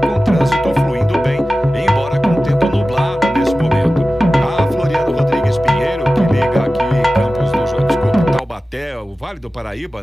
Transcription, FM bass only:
0.03 0.34 C#2 loud
0.41 0.57 C#2 medium
0.65 0.73 F#2 medium
0.76 0.86 C#2 medium
1.14 1.31 E2 medium
1.39 1.76 C#2 medium
1.75 1.84 G#1 loud
2.37 2.54 C#2 medium
2.62 2.70 F#2 medium
2.73 2.82 C#2 medium
3.47 3.56 F#2 medium
3.71 3.81 G#1 medium
3.85 3.93 B1 medium
3.96 4.28 C#2 loud
4.34 4.50 C#2 medium
4.58 4.66 F#2 medium
4.70 4.79 C#2 medium
5.08 5.24 E2 medium
5.32 5.70 C#2 medium
5.68 5.78 G#1 loud
6.31 6.47 C#2 medium
6.55 6.63 F#2 medium
6.67 6.76 C#2 medium
7.54 7.84 G#1 medium
7.90 8.21 C#2 loud
8.28 8.39 C#2 medium

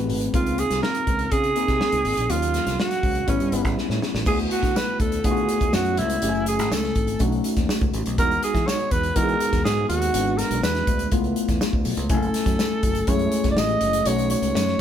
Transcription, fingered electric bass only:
0.00 0.10 A1 medium
0.09 0.28 G#1 medium
0.34 0.62 C#2 loud
0.70 0.80 C2 medium
1.07 1.26 C#2 medium
1.32 1.51 C#3 medium
1.68 1.78 C3 medium
1.93 2.02 C#2 medium
2.05 2.15 G#1 medium
2.17 2.27 A#1 medium
2.30 2.58 D#2 medium
2.66 2.76 C2 medium
3.03 3.22 C#2 medium
3.28 3.37 A1 medium
3.40 3.49 G2 medium
3.52 3.65 G1 medium
3.65 3.74 A1 medium
3.89 3.99 A2 medium
4.14 4.23 A1 medium
4.26 4.45 D2 loud
4.63 4.72 D3 medium
5.00 5.18 D2 medium
5.24 5.43 D3 medium
5.61 5.70 D2 medium
5.73 5.99 F#2 medium
5.98 6.16 C#2 medium
6.22 6.59 F#1 loud
6.59 6.68 G#1 medium
6.71 6.90 C#2 medium
6.95 7.14 G#1 medium
7.20 7.39 B1 medium
7.57 7.66 D#2 medium
7.82 7.91 C#2 medium
7.94 8.03 A1 medium
8.07 8.16 B1 medium
8.18 8.37 E2 medium
8.54 8.64 E3 medium
8.92 9.10 E2 medium
9.16 9.35 E3 medium
9.53 9.62 E2 medium
9.66 9.84 G#2 medium
9.90 10.08 D#2 medium
10.14 10.42 G#1 loud
10.51 10.60 B1 medium
10.62 10.81 E2 medium
10.87 11.06 D2 medium
11.12 11.31 C#2 medium
11.49 11.58 E2 medium
11.73 11.83 D2 medium
11.85 11.95 B1 medium
11.97 12.11 C#2 medium
12.10 12.29 F#1 loud
12.46 12.56 F#2 medium
12.83 13.02 F#1 medium
13.08 13.27 F#2 medium
13.45 13.54 F#1 medium
13.56 13.75 A1 medium
13.81 14.00 F#1 medium
14.06 14.34 B1 medium
14.42 14.52 C#2 medium
14.54 14.73 F#2 medium

